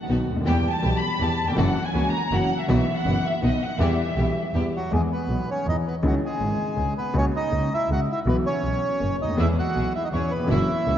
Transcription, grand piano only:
0.09 0.25 B1 medium
0.09 0.25 B2 medium
0.09 0.25 D#3 soft
0.09 0.24 F#3 soft
0.09 0.24 B3 soft
0.09 0.25 F#4 medium
0.32 0.37 C#2 medium
0.36 0.41 D2 medium
0.41 0.46 D#2 medium
0.45 0.62 E2 medium
0.45 0.62 E3 medium
0.45 0.62 G3 medium
0.45 0.62 B3 medium
0.45 0.62 G4 medium
0.82 0.99 B1 medium
0.82 0.99 B2 medium
0.82 0.99 E3 soft
0.82 0.99 G3 soft
0.82 0.99 B3 soft
0.82 0.99 G4 medium
1.19 1.36 E2 medium
1.19 1.36 E3 medium
1.19 1.36 G3 soft
1.19 1.36 B3 soft
1.19 1.36 G4 medium
1.44 1.48 D#2 medium
1.48 1.53 E2 medium
1.48 1.57 F2 medium
1.56 1.73 F#2 medium
1.56 1.73 E3 medium
1.56 1.72 F#3 medium
1.56 1.73 A#3 medium
1.56 1.73 C#4 medium
1.56 1.73 F#4 medium
1.93 2.10 C#2 medium
1.93 2.10 C#3 medium
1.93 2.10 E3 soft
1.93 2.10 A#3 soft
1.93 2.10 C#4 soft
1.93 2.10 F#4 medium
2.32 2.48 F#2 medium
2.32 2.48 E3 medium
2.32 2.48 F#3 medium
2.32 2.48 A#3 soft
2.32 2.48 C#4 soft
2.32 2.48 F#4 soft
2.68 2.84 B1 medium
2.68 2.84 B2 medium
2.68 2.84 E3 medium
2.68 2.84 F#3 medium
2.68 2.85 B3 medium
2.68 2.84 F#4 medium
3.05 3.21 F#1 medium
3.05 3.21 F#2 medium
3.05 3.21 E3 soft
3.05 3.21 F#3 soft
3.05 3.21 B3 soft
3.05 3.22 F#4 medium
3.42 3.58 B1 medium
3.42 3.58 B2 medium
3.42 3.58 D#3 soft
3.42 3.58 F#3 soft
3.42 3.58 B3 soft
3.42 3.58 F#4 soft
3.80 3.95 E2 medium
3.80 3.95 E3 medium
3.80 3.96 G3 medium
3.80 3.96 B3 medium
3.80 3.96 G4 medium
4.17 4.33 B1 medium
4.17 4.33 B2 medium
4.17 4.33 E3 soft
4.17 4.32 G3 soft
4.17 4.33 B3 soft
4.17 4.33 G4 medium
4.54 4.70 E2 medium
4.54 4.71 E3 medium
4.54 4.70 G3 soft
4.54 4.70 B3 soft
4.54 4.71 G4 medium
4.92 5.08 E2 medium
4.92 5.08 E3 medium
4.92 5.08 G#3 medium
4.92 5.08 B3 medium
4.92 5.08 G#4 medium
5.28 5.44 B1 medium
5.28 5.45 B2 soft
5.66 5.82 E2 soft
5.66 5.82 E3 medium
6.02 6.19 C#2 medium
6.02 6.19 C#3 medium
6.02 6.18 D#3 medium
6.02 6.19 G#3 medium
6.02 6.19 C#4 medium
6.02 6.19 E4 medium
6.40 6.56 G#1 medium
6.40 6.56 G#2 medium
6.76 6.92 C#2 medium
6.76 6.92 C#3 medium
7.13 7.30 C#2 medium
7.13 7.30 C#3 medium
7.13 7.30 G#3 medium
7.13 7.30 A#3 medium
7.13 7.30 F#4 medium
7.51 7.67 C#2 medium
7.51 7.67 C#3 medium
7.91 8.05 C#2 medium
7.91 8.05 C#3 soft
8.26 8.42 B1 medium
8.26 8.42 B2 medium
8.26 8.42 E3 medium
8.26 8.42 F#3 medium
8.26 8.42 B3 medium
8.26 8.42 F#4 medium
8.62 8.79 B1 soft
8.62 8.79 B2 soft
9.00 9.16 F#1 soft
9.00 9.16 F#2 soft
9.23 9.29 C#2 soft
9.28 9.33 D2 medium
9.32 9.38 D#2 medium
9.37 9.54 E2 medium
9.37 9.53 E3 medium
9.37 9.53 G#3 medium
9.37 9.53 B3 medium
9.37 9.54 G#4 medium
9.75 9.91 B1 medium
9.75 9.91 B2 soft
10.12 10.28 E2 medium
10.12 10.28 E3 medium
10.36 10.41 D#2 soft
10.36 10.45 E2 medium
10.44 10.49 F2 medium
10.44 10.65 F#2 medium
10.44 10.64 E3 medium
10.44 10.65 A#3 medium
10.44 10.65 C#4 medium
10.44 10.65 F#4 medium
10.48 10.65 F#3 medium
10.86 10.97 C#2 soft
10.86 10.97 C#3 soft

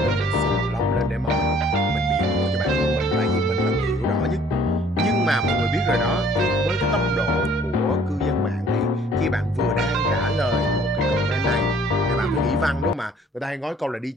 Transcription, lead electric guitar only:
0.08 0.21 A#4 medium
0.21 0.65 G4 medium
1.32 1.59 G5 medium
1.62 1.75 G5 medium
1.76 2.19 F5 medium
2.23 2.66 D5 medium
2.69 2.97 C5 medium
3.01 3.88 A4 medium
5.00 5.28 G5 loud
5.32 5.45 G5 medium
5.48 5.91 F5 medium
5.94 6.36 D5 medium
6.40 6.68 C5 medium
6.70 7.58 A#4 medium
9.79 9.95 A#4 medium
9.95 10.07 C5 medium
10.08 10.97 D5 medium
11.01 11.15 C5 medium
11.16 11.30 A#4 medium
11.32 11.45 G4 medium
11.47 12.36 G4 medium

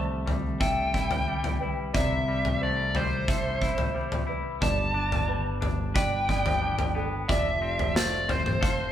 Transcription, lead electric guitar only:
0.00 0.60 A5 medium
0.60 1.98 G5 medium
1.94 2.62 E5 medium
2.63 2.96 D5 medium
2.96 4.25 C5 medium
4.62 5.95 A5 medium
5.96 7.33 G5 medium
7.28 7.96 E5 medium
7.96 8.30 D5 medium
8.29 8.92 C5 medium

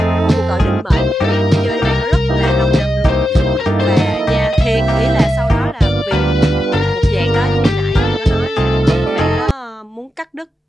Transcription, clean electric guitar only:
0.00 0.18 D#3 medium
0.00 0.18 A3 medium
0.00 0.18 C4 medium
0.00 0.18 G#4 medium
0.60 0.80 D#3 medium
0.60 0.80 A3 medium
0.60 0.79 C4 medium
0.60 0.79 G#4 medium
1.20 1.41 E3 medium
1.20 1.40 A#3 medium
1.20 1.40 D#4 medium
1.20 1.40 G4 medium
1.82 2.02 E3 medium
1.82 2.02 A#3 medium
1.82 2.02 D#4 medium
1.82 2.01 G4 medium
2.44 2.64 E3 medium
2.44 2.64 A#3 medium
2.44 2.63 D#4 medium
2.44 2.63 G4 medium
3.05 3.25 E3 medium
3.05 3.25 A#3 soft
3.05 3.24 D#4 medium
3.05 3.24 G4 medium
3.66 3.86 E3 soft
3.66 3.86 A#3 medium
3.66 3.86 D#4 medium
3.66 3.85 G4 medium
4.27 4.47 E3 soft
4.27 4.47 A#3 medium
4.27 4.47 D#4 medium
4.27 4.47 G4 medium
4.88 5.09 E3 medium
4.88 5.09 A#3 medium
4.88 5.08 D#4 soft
4.88 5.08 G4 medium
5.50 5.70 E3 medium
5.50 5.70 A#3 medium
5.50 5.70 D#4 medium
5.50 5.69 G4 medium
6.11 6.31 F3 medium
6.11 6.31 B3 medium
6.11 6.31 D4 medium
6.11 6.31 A#4 medium
6.73 6.93 F3 soft
6.73 6.93 B3 medium
6.73 6.93 D4 medium
6.73 6.92 A#4 medium
7.34 7.54 F3 soft
7.34 7.54 B3 medium
7.34 7.54 D4 medium
7.34 7.54 A#4 medium
7.96 8.16 F3 soft
7.96 8.16 B3 medium
7.96 8.15 D4 medium
7.96 8.15 A#4 medium
8.57 8.77 D#3 soft
8.57 8.77 A3 medium
8.57 8.77 C4 medium
8.57 8.76 G#4 medium
9.19 9.38 D#3 medium
9.19 9.38 A3 medium
9.19 9.38 C4 medium
9.19 9.38 G#4 medium

